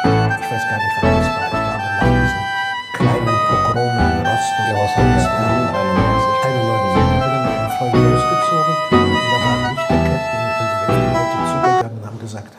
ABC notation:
X:1
M:4/4
L:1/16
Q:1/4=122
K:Em
V:1 name="Violin"
a16 | b8 b6 z2 | a16 | g16 |
f4 b12 | a8 g6 z2 |]
V:2 name="Bandoneon"
f2 g g3 a2 e3 f e2 g2- | g6 z4 ^d4 f2- | f2 g4 f4 e4 c2- | c8- c2 e4 f2 |
^d8 d2 d4 f e- | e8- e2 E4 F2 |]
V:3 name="String section"
[^CEA]2 z6 [CEA]2 z2 [CEA]2 z2 | [B,EG]2 z6 [B,^DF]2 z2 [B,DF]2 z2 | [B,EG]2 z6 [B,EG]2 z2 [B,EG]2 z2 | [CEA]2 z6 [CEA]2 z2 [CEA]2 z2 |
[B,^DF]2 z6 [B,DF]2 z2 [B,DF]2 z2 | [B,EG]2 z6 [B,EG]2 z2 [B,EG]2 z2 |]
V:4 name="Upright piano" clef=bass
[A,,,A,,E,A,^CA]2 z6 [E,,,E,,E,A,CA]2 z2 [A,,,A,,]2 z2 | [B,,,B,,E,G,B,G]2 z6 [B,,,B,,^D,F,B,F]2 z2 [F,,,F,,]2 z2 | [E,,E,G,B,G]2 z6 [B,,,B,,E,G,B,G]2 z2 [E,,E,]2 z2 | [A,,,A,,E,A,CA]2 z6 [E,,,E,,E,A,CA]2 z2 [A,,,A,,]2 z2 |
[B,,,B,,^D,F,B,F]2 z6 [F,,,F,,D,F,B,F]2 z2 [B,,,B,,]2 z2 | [E,,E,G,B,G]2 z6 [B,,,B,,E,G,B,G]2 z2 [E,,E,]2 z2 |]
V:5 name="Upright bass" clef=bass
A,,,2 z6 E,,,2 z2 A,,,2 z2 | B,,,2 z6 B,,,2 z2 F,,,2 z2 | E,,2 z6 B,,,2 z2 E,,2 z2 | A,,,2 z6 E,,,2 z2 A,,,2 z2 |
B,,,2 z6 F,,,2 z2 B,,,2 z2 | E,,2 z6 B,,,2 z2 E,,2 z2 |]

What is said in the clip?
Ich weiß gar nicht, wann das war. Ich glaube, nach diesen kleinen Pogromen in Rostock. Ja, Rostock, ja. Mhm, 91. 91. Mhm. Ich bin mit einem Freund losgezogen und da waren Lichterketten und dann sind wir auf die Leute zugegangen und haben gesagt,